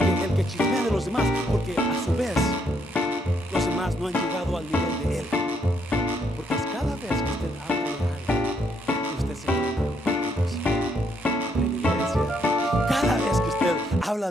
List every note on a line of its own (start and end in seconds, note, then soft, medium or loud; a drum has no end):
0.00 0.09 F2 medium
0.00 0.21 D4 medium
0.00 0.22 F4 medium
0.00 0.22 A4 loud
0.00 high conga medium
0.00 low conga medium
0.00 short guiro medium
0.16 short guiro medium
0.30 0.38 G1 loud
0.30 high conga soft
0.30 long guiro medium
0.59 0.81 D4 medium
0.59 0.81 G4 medium
0.59 0.81 A#4 medium
0.59 high conga medium
0.59 short guiro medium
0.75 short guiro medium
0.90 0.98 D2 medium
0.90 high conga soft
0.90 long guiro medium
1.18 1.27 A#1 medium
1.18 1.39 D4 medium
1.18 1.40 G4 medium
1.18 1.40 A#4 medium
1.18 high conga medium
1.18 short guiro medium
1.35 short guiro medium
1.48 1.56 A1 loud
1.48 high conga soft
1.48 long guiro medium
1.77 1.98 C#4 medium
1.77 1.99 E4 medium
1.77 1.99 A4 medium
1.77 high conga medium
1.77 short guiro medium
1.93 short guiro medium
2.07 2.15 E2 medium
2.07 long guiro medium
2.36 2.45 C#2 medium
2.36 2.57 C#4 medium
2.36 2.58 E4 medium
2.36 2.58 A4 medium
2.36 high conga medium
2.36 low conga medium
2.36 short guiro medium
2.52 short guiro medium
2.66 2.74 D2 medium
2.66 high conga soft
2.66 long guiro medium
2.96 3.17 D4 medium
2.96 3.17 F4 medium
2.96 3.17 A4 medium
2.96 high conga medium
2.96 short guiro medium
3.11 short guiro medium
3.26 3.34 F2 medium
3.26 high conga soft
3.26 long guiro medium
3.55 3.63 A1 medium
3.55 3.76 D4 medium
3.55 3.76 F4 medium
3.55 3.76 A4 medium
3.55 high conga medium
3.55 short guiro medium
3.70 high conga medium
3.70 short guiro medium
3.85 3.93 A1 medium
3.85 high conga soft
3.85 long guiro medium
4.15 4.35 C#4 medium
4.15 4.36 E4 medium
4.15 4.36 A4 medium
4.15 high conga medium
4.15 short guiro medium
4.30 short guiro medium
4.45 4.53 C#2 medium
4.45 high conga soft
4.45 long guiro medium
4.74 4.82 E2 medium
4.74 4.95 C#4 medium
4.74 4.95 E4 medium
4.74 4.95 A4 medium
4.74 high conga medium
4.74 short guiro medium
4.89 high conga medium
4.89 short guiro medium
5.04 5.12 D2 medium
5.04 high conga soft
5.04 long guiro medium
5.33 5.54 D4 medium
5.33 5.54 F4 medium
5.33 5.54 A4 medium
5.33 high conga loud
5.33 short guiro medium
5.48 short guiro medium
5.63 5.71 F2 medium
5.63 high conga soft
5.63 long guiro medium
5.92 6.01 A1 medium
5.92 6.13 D4 medium
5.92 6.13 F4 medium
5.92 6.13 A4 medium
5.92 high conga medium
5.92 short guiro medium
6.07 short guiro medium
6.22 6.30 A1 medium
6.22 high conga soft
6.22 long guiro medium
6.51 6.72 C#4 medium
6.51 6.72 E4 medium
6.51 6.73 A4 medium
6.51 high conga medium
6.51 short guiro medium
6.66 short guiro medium
6.81 6.89 C#2 medium
6.81 high conga soft
6.81 long guiro medium
7.10 7.18 A1 medium
7.10 7.32 C#4 medium
7.10 7.32 E4 medium
7.10 7.32 A4 medium
7.10 high conga medium
7.10 short guiro medium
7.25 7.33 C#2 medium
7.25 high conga medium
7.25 short guiro medium
7.40 7.48 D2 medium
7.40 high conga soft
7.40 long guiro medium
7.69 7.91 D4 medium
7.69 7.91 F4 medium
7.69 7.91 A4 medium
7.69 high conga medium
7.69 short guiro medium
7.85 short guiro medium
7.99 8.07 F2 medium
7.99 high conga soft
7.99 long guiro medium
8.29 8.37 A1 medium
8.29 8.50 D4 medium
8.29 8.50 F4 medium
8.29 8.50 G4 medium
8.29 high conga medium
8.29 short guiro medium
8.44 short guiro medium
8.59 8.67 A1 medium
8.59 high conga soft
8.59 long guiro medium
8.88 9.09 C#4 medium
8.88 9.09 E4 medium
8.88 9.10 A4 medium
8.88 high conga loud
8.88 short guiro medium
9.03 short guiro medium
9.18 9.26 C#2 medium
9.18 high conga soft
9.18 long guiro medium
9.48 9.56 E2 medium
9.48 9.69 C#4 medium
9.48 9.69 E4 medium
9.48 9.69 G4 medium
9.48 high conga medium
9.48 short guiro medium
9.63 short guiro medium
9.77 9.85 D2 medium
9.77 high conga soft
9.77 long guiro medium
10.07 10.28 D4 medium
10.07 10.28 F4 medium
10.07 10.28 A4 medium
10.07 high conga medium
10.07 short guiro medium
10.22 short guiro medium
10.37 10.45 F2 medium
10.37 high conga soft
10.37 long guiro medium
10.51 high conga medium
10.66 10.75 A1 medium
10.66 10.87 D4 medium
10.66 10.87 F4 medium
10.66 10.87 G4 medium
10.66 high conga medium
10.66 short guiro medium
10.81 high conga medium
10.81 short guiro medium
10.96 11.04 A1 medium
10.96 high conga soft
10.96 long guiro medium
11.25 11.46 C#4 medium
11.25 11.46 E4 medium
11.25 11.46 A4 medium
11.25 high conga medium
11.25 short guiro medium
11.40 short guiro medium
11.55 11.63 C#2 medium
11.55 high conga loud
11.55 long guiro medium
11.84 11.93 E2 medium
11.84 12.05 C#4 medium
11.84 12.05 E4 medium
11.84 12.06 A4 medium
11.84 11.92 C#5 medium
11.84 11.92 E5 medium
11.84 low conga medium
11.84 short guiro medium
11.99 12.14 C#5 medium
11.99 12.13 E5 medium
11.99 low conga medium
11.99 short guiro medium
12.14 12.22 D2 medium
12.14 12.22 A4 medium
12.14 12.21 D5 loud
12.14 high conga soft
12.14 long guiro medium
12.29 12.36 D5 medium
12.29 12.36 F5 medium
12.43 12.64 D4 medium
12.43 12.65 F4 medium
12.43 12.65 A4 medium
12.43 12.58 A4 medium
12.43 12.57 D5 medium
12.43 high conga medium
12.43 short guiro medium
12.58 13.00 D5 medium
12.58 13.00 F5 medium
12.58 short guiro medium
12.73 12.82 A1 medium
12.73 high conga soft
12.73 low conga medium
12.73 long guiro medium
13.03 13.11 A1 medium
13.03 13.23 D4 medium
13.03 13.24 F4 medium
13.03 13.24 A4 medium
13.03 13.10 A4 medium
13.03 13.10 D5 medium
13.03 high conga medium
13.03 short guiro medium
13.18 13.73 A4 medium
13.18 13.73 C#5 medium
13.18 short guiro medium
13.32 13.40 A1 medium
13.32 high conga soft
13.32 low conga medium
13.32 long guiro medium
13.61 13.82 C#4 medium
13.61 13.82 E4 medium
13.61 13.83 A4 medium
13.61 high conga loud
13.61 short guiro medium
13.77 short guiro medium
13.91 13.99 E2 medium
13.91 high conga soft
13.91 low conga medium
13.91 long guiro medium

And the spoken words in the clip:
que el que chismea de los demás, porque a su vez los demás no han llegado al nivel de él. Porque cada vez que usted habla de alguien, usted se cree mejor que ellos. Amén, iglesia. Cada vez que usted habla